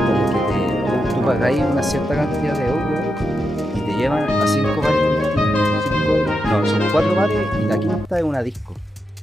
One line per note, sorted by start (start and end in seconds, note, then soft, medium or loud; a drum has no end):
0.00 0.42 C2 medium
0.00 0.30 G#3 loud
0.00 0.51 F4 medium
0.00 1.01 G#4 medium
0.00 1.01 D#5 medium
0.00 0.30 G#5 medium
0.15 0.21 D#4 medium
0.15 0.22 G#4 medium
0.15 0.21 C5 medium
0.15 0.21 D#5 medium
0.32 0.49 C4 loud
0.32 0.40 D#4 medium
0.32 0.40 G#4 medium
0.32 0.40 C5 medium
0.32 0.39 D#5 medium
0.32 0.52 C6 medium
0.50 0.96 C2 medium
0.50 0.86 A#3 loud
0.50 1.04 D#4 medium
0.50 0.88 A#5 medium
0.50 concert bass drum medium
0.50 snare medium
0.69 0.76 D#4 medium
0.69 0.75 G#4 medium
0.69 0.76 C5 medium
0.69 0.75 D#5 medium
0.86 1.02 G#3 medium
0.86 0.94 D#4 medium
0.86 0.94 G#4 medium
0.86 0.93 C5 medium
0.86 0.93 D#5 medium
0.86 1.04 G#5 medium
0.86 snare medium
1.04 1.49 A#1 medium
1.04 1.21 G#3 medium
1.04 1.55 F4 medium
1.04 2.11 A#4 medium
1.04 2.13 C#5 medium
1.04 1.10 G#5 medium
1.04 concert bass drum medium
1.04 snare medium
1.22 1.56 G3 medium
1.22 1.29 F4 medium
1.22 1.29 A#4 medium
1.22 1.28 C#5 medium
1.22 1.29 C#5 medium
1.22 1.56 G5 medium
1.40 1.47 F4 medium
1.40 1.47 A#4 medium
1.40 1.46 C#5 medium
1.40 1.47 C#5 medium
1.40 snare medium
1.57 2.03 F2 medium
1.57 1.75 F3 medium
1.57 1.91 C#4 medium
1.57 1.75 F5 medium
1.57 concert bass drum medium
1.57 snare medium
1.75 2.09 G#3 medium
1.75 1.83 F4 medium
1.75 1.83 A#4 medium
1.75 1.82 C#5 medium
1.75 1.83 C#5 medium
1.75 2.14 G#5 medium
1.94 2.01 F4 medium
1.94 2.01 A#4 medium
1.94 2.01 C#5 medium
2.11 2.57 D#2 medium
2.11 4.06 G3 medium
2.11 2.59 D#4 medium
2.11 3.70 A#4 medium
2.11 3.74 D#5 medium
2.11 3.45 G5 medium
2.11 concert bass drum medium
2.11 snare medium
2.31 2.37 D#4 medium
2.31 2.37 A#4 medium
2.31 2.38 D#5 medium
2.49 2.56 D#4 medium
2.49 2.56 A#4 medium
2.49 2.55 D#5 medium
2.66 3.11 A#1 medium
2.66 3.00 D#4 medium
2.66 concert bass drum medium
2.66 snare medium
2.84 2.91 D#4 medium
2.84 2.91 A#4 medium
2.84 2.91 D#5 medium
3.02 3.09 D#4 medium
3.02 3.11 G4 medium
3.02 3.09 A#4 medium
3.02 3.09 D#5 medium
3.02 snare soft
3.20 3.65 D#2 medium
3.20 3.54 F4 medium
3.20 concert bass drum medium
3.20 snare medium
3.39 3.46 D#4 medium
3.39 3.46 A#4 medium
3.39 3.45 D#5 medium
3.56 3.63 D#4 medium
3.56 4.11 D#4 medium
3.56 3.63 A#4 medium
3.56 3.63 D#5 medium
3.74 4.19 A#1 medium
3.74 4.08 A#4 medium
3.74 4.08 A#5 medium
3.74 concert bass drum medium
3.74 snare medium
3.92 3.99 D#4 medium
3.92 3.99 A#4 medium
3.92 3.99 D#5 soft
4.09 4.28 C4 medium
4.09 4.17 D#4 medium
4.09 4.27 G#4 medium
4.09 4.17 A#4 medium
4.09 4.16 D#5 medium
4.09 4.30 G#5 medium
4.27 4.73 G#2 medium
4.27 4.61 D#5 loud
4.27 4.64 D#5 loud
4.27 4.66 D#6 loud
4.27 concert bass drum medium
4.27 snare medium
4.27 crash medium
4.46 4.52 G#3 medium
4.46 4.53 C4 medium
4.46 4.52 D#4 medium
4.64 4.71 D#3 medium
4.64 4.71 G#3 medium
4.64 4.71 C4 medium
4.64 4.71 D#4 medium
4.64 4.72 C#5 loud
4.64 4.74 C#5 medium
4.64 4.82 C#6 medium
4.64 snare medium
4.82 5.27 D#2 medium
4.82 5.16 C5 loud
4.82 5.16 C5 medium
4.82 5.16 C6 medium
4.82 concert bass drum medium
4.82 snare medium
5.00 5.06 G#3 medium
5.00 5.06 C4 medium
5.00 5.06 D#4 medium
5.18 5.25 D#3 medium
5.18 5.24 G#3 medium
5.18 5.24 C4 medium
5.18 5.25 C4 medium
5.18 5.24 D#4 medium
5.18 5.36 C#5 loud
5.18 5.27 C#5 loud
5.18 5.25 C#6 medium
5.18 snare medium
5.36 5.77 G#2 medium
5.36 5.53 D#5 loud
5.36 5.44 D#5 loud
5.36 5.53 D#6 loud
5.36 concert bass drum medium
5.36 snare medium
5.53 5.60 G#3 medium
5.53 5.60 C4 medium
5.53 5.60 D#4 medium
5.53 5.88 C5 medium
5.53 5.88 C5 loud
5.53 5.88 C6 medium
5.72 5.79 D#3 medium
5.72 5.79 G#3 medium
5.72 5.78 C4 medium
5.72 5.79 C4 medium
5.72 5.78 D#4 medium
5.72 snare medium
5.89 6.35 D#2 medium
5.89 6.23 C5 loud
5.89 6.24 C5 loud
5.89 6.24 C6 medium
5.89 concert bass drum medium
5.89 snare medium
6.08 6.14 G#3 medium
6.08 6.14 C4 medium
6.08 6.14 D#4 medium
6.25 6.33 D#3 medium
6.25 6.32 G#3 medium
6.25 6.32 C4 medium
6.25 6.33 C4 medium
6.25 6.32 D#4 medium
6.25 6.44 A#4 loud
6.25 6.35 A#4 medium
6.25 6.44 A#5 medium
6.25 snare medium
6.44 6.89 G#2 medium
6.44 6.52 G#4 loud
6.44 6.61 G#4 loud
6.44 6.51 G#5 loud
6.44 concert bass drum medium
6.44 snare medium
6.44 crash soft
6.62 6.68 G#3 medium
6.62 6.69 C#4 medium
6.62 6.68 F4 medium
6.62 6.80 A#4 medium
6.62 6.79 A#4 loud
6.62 6.79 A#5 medium
6.79 6.87 F3 medium
6.79 6.86 G#3 medium
6.79 6.86 C#4 medium
6.79 6.86 F4 medium
6.79 6.96 C5 medium
6.79 6.96 C5 loud
6.79 6.97 C6 medium
6.79 snare medium
6.98 7.43 G#2 medium
6.98 7.84 C#5 loud
6.98 7.84 C#6 loud
6.98 concert bass drum medium
6.98 snare medium
7.16 7.22 G#3 medium
7.16 7.22 C#4 medium
7.16 7.22 F4 medium
7.34 7.41 F3 medium
7.34 7.40 G#3 medium
7.34 7.41 G#3 medium
7.34 7.41 C#4 medium
7.34 7.41 F4 medium
7.34 snare medium
7.52 7.97 G#2 medium
7.52 concert bass drum medium
7.52 snare medium
7.69 7.76 G#3 medium
7.69 7.76 C#4 medium
7.69 7.76 F4 medium
7.87 7.94 F3 medium
7.87 7.93 G#3 medium
7.87 7.94 G#3 medium
7.87 7.94 C#4 medium
7.87 7.94 F4 medium
7.87 snare medium